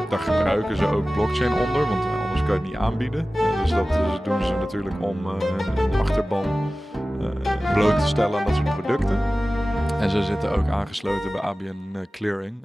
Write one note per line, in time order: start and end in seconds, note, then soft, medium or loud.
0.10 0.26 E4 medium
0.10 0.27 E4 medium
0.10 0.29 E5 loud
0.27 0.49 E1 loud
0.27 0.49 E2 medium
0.27 0.49 E3 medium
0.27 0.49 A3 medium
0.27 0.49 C#4 medium
0.27 0.44 D#4 medium
0.27 0.49 A4 medium
0.27 0.44 D#5 loud
0.45 0.53 C#4 medium
0.45 0.54 C#4 medium
0.45 0.52 C#5 medium
0.59 0.66 B1 medium
0.59 0.70 A3 medium
0.59 0.70 A4 medium
0.66 0.72 C2 medium
0.73 0.78 C#2 medium
0.73 0.79 C#2 medium
0.77 1.52 D2 medium
0.77 1.52 D2 loud
0.77 1.51 D3 medium
0.77 1.51 F#3 medium
0.77 1.51 A3 medium
0.77 0.89 D4 medium
0.77 1.52 D4 medium
0.77 0.91 D4 medium
0.77 1.53 A4 medium
0.77 0.90 D5 loud
1.04 2.56 F#4 loud
1.04 2.57 F#4 medium
1.04 2.57 F#5 medium
1.54 2.30 A1 medium
1.54 2.30 A1 loud
1.54 2.30 A2 loud
1.54 2.29 F#3 medium
1.54 2.30 A3 medium
1.54 2.30 D4 medium
1.58 2.31 A4 medium
2.34 2.56 D2 medium
2.34 2.56 D2 loud
2.34 2.56 D3 medium
2.34 2.56 F#3 medium
2.34 2.56 A3 medium
2.34 2.56 D4 medium
2.34 2.56 A4 medium
2.66 2.73 F#1 soft
2.73 2.79 G1 medium
2.73 2.80 G1 medium
2.79 2.86 G#1 medium
2.79 3.57 D#3 medium
2.83 3.58 A1 medium
2.83 3.59 A1 loud
2.83 3.58 A2 medium
2.83 3.58 A3 medium
2.83 3.58 C4 medium
2.83 3.59 A4 medium
3.35 3.51 A4 medium
3.35 3.54 A4 medium
3.35 3.53 A5 loud
3.52 3.60 G4 medium
3.52 3.63 G4 medium
3.52 3.62 G5 loud
3.61 3.84 D#1 medium
3.61 3.84 D#2 medium
3.61 3.85 D#2 loud
3.61 3.84 D#3 medium
3.61 3.84 A3 medium
3.61 3.84 C4 medium
3.61 3.84 A4 medium
3.70 3.78 F4 medium
3.70 3.80 F4 medium
3.70 3.79 F5 medium
3.86 4.10 D#2 medium
3.86 4.11 D#2 loud
3.86 4.10 D#3 medium
3.86 4.10 A#3 medium
3.86 4.10 C4 medium
3.86 4.03 D#4 medium
3.86 4.10 G4 medium
3.90 4.06 D#4 medium
3.90 4.05 D#5 medium
4.04 4.14 D4 medium
4.04 4.17 D4 medium
4.04 4.16 D5 medium
4.23 4.61 C4 medium
4.29 4.64 C4 medium
4.29 4.64 C5 medium
4.40 4.61 A#1 loud
4.40 4.61 A#2 medium
4.40 4.61 D#3 medium
4.40 4.61 A#3 medium
4.40 4.62 C4 medium
4.40 4.61 G4 medium
4.72 4.78 D2 medium
4.78 4.85 D#2 medium
4.85 4.90 E2 medium
4.85 4.91 E2 medium
4.89 5.63 F2 medium
4.89 5.63 F2 loud
4.89 5.63 F3 medium
4.89 5.63 A3 medium
4.89 5.63 C4 medium
4.89 5.64 A4 medium
5.40 5.48 C5 medium
5.40 5.50 C5 medium
5.40 5.50 C6 loud
5.59 5.67 A#4 medium
5.59 5.68 A#4 medium
5.59 5.67 A#5 loud
5.67 5.88 C2 loud
5.67 5.89 C2 loud
5.67 5.88 C3 medium
5.67 5.88 F3 medium
5.67 5.88 A3 medium
5.67 5.88 C4 medium
5.67 5.88 A4 medium
5.76 5.84 A4 medium
5.76 5.85 A4 medium
5.76 5.85 A5 loud
5.91 6.13 G1 medium
5.91 6.14 G1 loud
5.91 6.13 G2 medium
5.91 6.13 D3 medium
5.91 6.13 G3 medium
5.91 6.13 A#3 medium
5.91 6.13 G4 medium
5.91 6.01 G4 medium
5.91 6.01 G5 loud
6.09 6.19 D#4 medium
6.09 6.20 D#4 medium
6.09 6.20 D#5 medium
6.29 6.66 D4 medium
6.29 6.68 D4 medium
6.29 6.67 D5 medium
6.43 6.65 D2 medium
6.43 6.65 D2 loud
6.43 6.65 D3 loud
6.43 6.65 G3 medium
6.43 6.65 A#3 medium
6.43 6.65 G4 medium
6.92 7.67 C2 loud
6.92 7.67 C2 medium
6.92 7.67 C3 medium
6.92 7.66 D#3 medium
6.92 7.66 G3 medium
6.92 7.67 C4 medium
6.97 7.68 G4 medium
7.45 7.52 G4 loud
7.45 7.54 G4 medium
7.45 7.54 G5 loud
7.62 7.78 F4 medium
7.62 7.79 F4 medium
7.62 7.81 F5 loud
7.69 7.92 G1 loud
7.69 7.92 G2 loud
7.69 7.92 D#3 medium
7.69 7.92 G3 medium
7.69 7.92 C4 medium
7.69 7.92 G4 loud
7.79 7.95 D#4 medium
7.84 7.97 D#4 medium
7.84 7.98 D#5 loud
7.96 8.18 D2 loud
7.96 8.18 D3 loud
7.96 8.18 G3 medium
7.96 8.18 A3 medium
7.96 8.05 D4 medium
7.96 8.18 G4 medium
8.00 8.07 D4 medium
8.00 8.08 D5 loud
8.17 8.24 F4 medium
8.17 8.25 F4 medium
8.17 8.25 F5 loud
8.33 8.40 G4 medium
8.33 8.42 G4 medium
8.37 8.43 G5 loud
8.47 8.69 D2 loud
8.47 8.69 D3 loud
8.47 8.69 F#3 medium
8.47 8.69 A3 medium
8.47 8.69 F#4 medium
8.47 8.56 F#4 medium
8.47 8.58 F#4 medium
8.53 8.60 F#5 loud
8.66 8.73 D4 medium
8.66 8.75 D4 medium
8.70 8.77 D5 medium
8.84 8.91 C4 medium
8.84 8.93 C4 medium
8.89 8.95 C5 medium
8.97 9.72 G1 loud
8.97 9.73 G1 loud
8.97 9.73 G2 medium
8.97 9.72 D3 medium
8.97 9.73 G3 medium
8.97 9.73 A#3 medium
8.97 10.52 A#3 medium
8.97 9.74 G4 medium
9.04 10.53 A#3 medium
9.04 10.55 A#4 medium
9.74 10.51 D2 medium
9.74 10.51 D2 loud
9.74 10.50 D3 medium
9.74 10.50 G3 medium
9.74 10.51 A#3 medium
9.78 10.52 G4 medium
10.53 10.76 D2 medium
10.53 10.78 D2 loud
10.53 10.76 D3 medium
10.53 10.76 A3 medium
10.53 10.76 C4 medium
10.53 10.76 F#4 medium
11.06 11.29 G1 medium
11.06 11.29 G2 medium
11.06 11.29 A#3 soft
11.06 11.29 D4 medium
11.06 11.28 G4 medium
11.06 11.32 A#4 medium
11.06 11.30 A#5 medium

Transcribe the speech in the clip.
Daar gebruiken ze ook blockchain onder, want anders kan je het niet aanbieden. Dus dat doen ze natuurlijk om hun, hun achterban bloot te stellen aan dat soort producten. En ze zitten ook aangesloten bij ABN eh, Clearing.